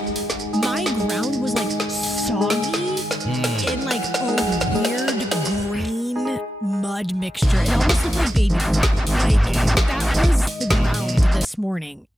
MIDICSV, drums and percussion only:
0, 0, Header, 1, 2, 480
1, 0, Start_track
1, 0, Tempo, 468750
1, 1842, Time_signature, 4, 2, 24, 8
1, 11724, End_track
2, 0, Start_track
2, 0, Title_t, "Drums"
2, 71, Note_on_c, 9, 70, 36
2, 161, Note_on_c, 9, 46, 102
2, 173, Note_off_c, 9, 70, 0
2, 264, Note_off_c, 9, 46, 0
2, 303, Note_on_c, 9, 70, 76
2, 304, Note_on_c, 9, 38, 42
2, 403, Note_off_c, 9, 70, 0
2, 403, Note_on_c, 9, 70, 69
2, 406, Note_off_c, 9, 38, 0
2, 506, Note_off_c, 9, 70, 0
2, 549, Note_on_c, 9, 70, 38
2, 642, Note_on_c, 9, 38, 49
2, 642, Note_on_c, 9, 46, 101
2, 651, Note_off_c, 9, 70, 0
2, 744, Note_off_c, 9, 38, 0
2, 744, Note_off_c, 9, 46, 0
2, 779, Note_on_c, 9, 70, 72
2, 881, Note_on_c, 9, 38, 51
2, 882, Note_off_c, 9, 70, 0
2, 884, Note_on_c, 9, 70, 63
2, 984, Note_off_c, 9, 38, 0
2, 986, Note_off_c, 9, 70, 0
2, 1021, Note_on_c, 9, 70, 38
2, 1121, Note_on_c, 9, 46, 107
2, 1123, Note_off_c, 9, 70, 0
2, 1224, Note_off_c, 9, 46, 0
2, 1258, Note_on_c, 9, 70, 78
2, 1359, Note_off_c, 9, 70, 0
2, 1359, Note_on_c, 9, 70, 62
2, 1461, Note_off_c, 9, 70, 0
2, 1504, Note_on_c, 9, 70, 37
2, 1602, Note_on_c, 9, 38, 55
2, 1602, Note_on_c, 9, 46, 102
2, 1606, Note_off_c, 9, 70, 0
2, 1704, Note_off_c, 9, 38, 0
2, 1704, Note_off_c, 9, 46, 0
2, 1742, Note_on_c, 9, 70, 81
2, 1842, Note_on_c, 9, 38, 57
2, 1844, Note_off_c, 9, 70, 0
2, 1844, Note_on_c, 9, 70, 62
2, 1944, Note_off_c, 9, 38, 0
2, 1946, Note_off_c, 9, 70, 0
2, 1994, Note_on_c, 9, 70, 37
2, 2081, Note_on_c, 9, 46, 106
2, 2096, Note_off_c, 9, 70, 0
2, 2184, Note_off_c, 9, 46, 0
2, 2228, Note_on_c, 9, 70, 86
2, 2315, Note_off_c, 9, 70, 0
2, 2315, Note_on_c, 9, 70, 68
2, 2417, Note_off_c, 9, 70, 0
2, 2472, Note_on_c, 9, 70, 42
2, 2562, Note_on_c, 9, 38, 63
2, 2562, Note_on_c, 9, 46, 105
2, 2574, Note_off_c, 9, 70, 0
2, 2664, Note_off_c, 9, 38, 0
2, 2664, Note_off_c, 9, 46, 0
2, 2695, Note_on_c, 9, 70, 84
2, 2798, Note_off_c, 9, 70, 0
2, 2801, Note_on_c, 9, 70, 66
2, 2802, Note_on_c, 9, 38, 66
2, 2903, Note_off_c, 9, 70, 0
2, 2904, Note_off_c, 9, 38, 0
2, 2942, Note_on_c, 9, 70, 36
2, 3042, Note_on_c, 9, 46, 109
2, 3045, Note_off_c, 9, 70, 0
2, 3144, Note_off_c, 9, 46, 0
2, 3184, Note_on_c, 9, 38, 59
2, 3189, Note_on_c, 9, 70, 85
2, 3279, Note_off_c, 9, 70, 0
2, 3279, Note_on_c, 9, 70, 63
2, 3286, Note_off_c, 9, 38, 0
2, 3381, Note_off_c, 9, 70, 0
2, 3419, Note_on_c, 9, 70, 40
2, 3521, Note_off_c, 9, 70, 0
2, 3522, Note_on_c, 9, 38, 70
2, 3522, Note_on_c, 9, 46, 109
2, 3624, Note_off_c, 9, 38, 0
2, 3624, Note_off_c, 9, 46, 0
2, 3671, Note_on_c, 9, 70, 88
2, 3758, Note_off_c, 9, 70, 0
2, 3758, Note_on_c, 9, 70, 65
2, 3761, Note_on_c, 9, 38, 72
2, 3861, Note_off_c, 9, 70, 0
2, 3864, Note_off_c, 9, 38, 0
2, 3901, Note_on_c, 9, 70, 39
2, 4002, Note_on_c, 9, 38, 75
2, 4002, Note_on_c, 9, 46, 110
2, 4003, Note_off_c, 9, 70, 0
2, 4105, Note_off_c, 9, 38, 0
2, 4105, Note_off_c, 9, 46, 0
2, 4136, Note_on_c, 9, 70, 81
2, 4238, Note_off_c, 9, 70, 0
2, 4242, Note_on_c, 9, 38, 80
2, 4245, Note_on_c, 9, 70, 76
2, 4344, Note_off_c, 9, 38, 0
2, 4348, Note_off_c, 9, 70, 0
2, 4386, Note_on_c, 9, 70, 42
2, 4483, Note_on_c, 9, 38, 82
2, 4483, Note_on_c, 9, 46, 114
2, 4488, Note_off_c, 9, 70, 0
2, 4585, Note_off_c, 9, 38, 0
2, 4585, Note_off_c, 9, 46, 0
2, 4628, Note_on_c, 9, 70, 79
2, 4717, Note_off_c, 9, 70, 0
2, 4717, Note_on_c, 9, 70, 72
2, 4723, Note_on_c, 9, 38, 81
2, 4819, Note_off_c, 9, 70, 0
2, 4825, Note_off_c, 9, 38, 0
2, 4864, Note_on_c, 9, 70, 39
2, 4962, Note_on_c, 9, 38, 85
2, 4962, Note_on_c, 9, 46, 114
2, 4967, Note_off_c, 9, 70, 0
2, 5065, Note_off_c, 9, 38, 0
2, 5065, Note_off_c, 9, 46, 0
2, 5097, Note_on_c, 9, 70, 91
2, 5200, Note_off_c, 9, 70, 0
2, 5202, Note_on_c, 9, 38, 88
2, 5202, Note_on_c, 9, 70, 70
2, 5304, Note_off_c, 9, 70, 0
2, 5305, Note_off_c, 9, 38, 0
2, 5343, Note_on_c, 9, 70, 41
2, 5442, Note_on_c, 9, 38, 93
2, 5442, Note_on_c, 9, 46, 108
2, 5445, Note_off_c, 9, 70, 0
2, 5544, Note_off_c, 9, 38, 0
2, 5544, Note_off_c, 9, 46, 0
2, 5581, Note_on_c, 9, 70, 85
2, 5684, Note_off_c, 9, 70, 0
2, 7602, Note_on_c, 9, 36, 119
2, 7604, Note_on_c, 9, 49, 105
2, 7605, Note_on_c, 9, 70, 63
2, 7705, Note_off_c, 9, 36, 0
2, 7706, Note_off_c, 9, 49, 0
2, 7707, Note_off_c, 9, 70, 0
2, 7742, Note_on_c, 9, 70, 42
2, 7844, Note_on_c, 9, 46, 109
2, 7845, Note_off_c, 9, 70, 0
2, 7947, Note_off_c, 9, 46, 0
2, 7991, Note_on_c, 9, 70, 72
2, 8083, Note_off_c, 9, 70, 0
2, 8083, Note_on_c, 9, 36, 105
2, 8083, Note_on_c, 9, 38, 127
2, 8083, Note_on_c, 9, 70, 67
2, 8185, Note_off_c, 9, 36, 0
2, 8186, Note_off_c, 9, 38, 0
2, 8186, Note_off_c, 9, 70, 0
2, 8222, Note_on_c, 9, 70, 37
2, 8227, Note_on_c, 9, 46, 57
2, 8324, Note_off_c, 9, 46, 0
2, 8324, Note_on_c, 9, 46, 108
2, 8325, Note_off_c, 9, 70, 0
2, 8427, Note_off_c, 9, 46, 0
2, 8458, Note_on_c, 9, 70, 78
2, 8557, Note_off_c, 9, 70, 0
2, 8557, Note_on_c, 9, 70, 62
2, 8563, Note_on_c, 9, 36, 122
2, 8659, Note_off_c, 9, 70, 0
2, 8665, Note_off_c, 9, 36, 0
2, 8700, Note_on_c, 9, 70, 42
2, 8803, Note_off_c, 9, 70, 0
2, 8804, Note_on_c, 9, 46, 107
2, 8907, Note_off_c, 9, 46, 0
2, 8944, Note_on_c, 9, 70, 77
2, 9042, Note_off_c, 9, 70, 0
2, 9042, Note_on_c, 9, 70, 63
2, 9043, Note_on_c, 9, 36, 106
2, 9043, Note_on_c, 9, 38, 122
2, 9144, Note_off_c, 9, 70, 0
2, 9145, Note_off_c, 9, 36, 0
2, 9145, Note_off_c, 9, 38, 0
2, 9181, Note_on_c, 9, 70, 42
2, 9284, Note_off_c, 9, 70, 0
2, 9284, Note_on_c, 9, 46, 109
2, 9387, Note_off_c, 9, 46, 0
2, 9416, Note_on_c, 9, 70, 72
2, 9518, Note_off_c, 9, 70, 0
2, 9519, Note_on_c, 9, 70, 74
2, 9523, Note_on_c, 9, 36, 123
2, 9621, Note_off_c, 9, 70, 0
2, 9625, Note_off_c, 9, 36, 0
2, 9660, Note_on_c, 9, 70, 41
2, 9762, Note_off_c, 9, 70, 0
2, 9764, Note_on_c, 9, 46, 112
2, 9866, Note_off_c, 9, 46, 0
2, 9903, Note_on_c, 9, 70, 81
2, 10003, Note_off_c, 9, 70, 0
2, 10003, Note_on_c, 9, 36, 109
2, 10003, Note_on_c, 9, 38, 126
2, 10003, Note_on_c, 9, 70, 72
2, 10105, Note_off_c, 9, 36, 0
2, 10105, Note_off_c, 9, 38, 0
2, 10106, Note_off_c, 9, 70, 0
2, 10144, Note_on_c, 9, 70, 39
2, 10244, Note_on_c, 9, 46, 114
2, 10247, Note_off_c, 9, 70, 0
2, 10346, Note_off_c, 9, 46, 0
2, 10386, Note_on_c, 9, 70, 77
2, 10387, Note_on_c, 9, 46, 64
2, 10479, Note_off_c, 9, 70, 0
2, 10479, Note_on_c, 9, 70, 62
2, 10483, Note_on_c, 9, 36, 122
2, 10483, Note_on_c, 9, 38, 40
2, 10489, Note_off_c, 9, 46, 0
2, 10581, Note_off_c, 9, 70, 0
2, 10585, Note_off_c, 9, 36, 0
2, 10585, Note_off_c, 9, 38, 0
2, 10627, Note_on_c, 9, 70, 43
2, 10723, Note_on_c, 9, 46, 115
2, 10730, Note_off_c, 9, 70, 0
2, 10826, Note_off_c, 9, 46, 0
2, 10862, Note_on_c, 9, 70, 77
2, 10959, Note_off_c, 9, 70, 0
2, 10959, Note_on_c, 9, 70, 67
2, 10962, Note_on_c, 9, 38, 127
2, 10963, Note_on_c, 9, 36, 106
2, 11062, Note_off_c, 9, 70, 0
2, 11064, Note_off_c, 9, 38, 0
2, 11065, Note_off_c, 9, 36, 0
2, 11103, Note_on_c, 9, 70, 41
2, 11203, Note_on_c, 9, 46, 110
2, 11205, Note_off_c, 9, 70, 0
2, 11306, Note_off_c, 9, 46, 0
2, 11350, Note_on_c, 9, 70, 85
2, 11442, Note_on_c, 9, 36, 127
2, 11447, Note_off_c, 9, 70, 0
2, 11447, Note_on_c, 9, 70, 74
2, 11545, Note_off_c, 9, 36, 0
2, 11550, Note_off_c, 9, 70, 0
2, 11589, Note_on_c, 9, 70, 42
2, 11683, Note_on_c, 9, 46, 118
2, 11691, Note_off_c, 9, 70, 0
2, 11724, Note_off_c, 9, 46, 0
2, 11724, End_track
0, 0, End_of_file